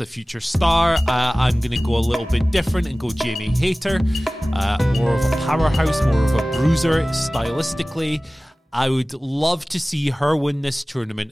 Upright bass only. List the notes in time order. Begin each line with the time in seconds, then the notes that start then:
0.55 D2
0.96 D2
1.34 B1
1.76 D2
2.29 D2
2.67 D2
3.09 D2
3.47 B1
3.88 D2
4.42 D2
4.80 C2
5.21 C2
5.60 G1
6.01 C2
6.54 C2
6.92 C2
7.33 C2
7.72 G1
8.13 C2
8.66 C2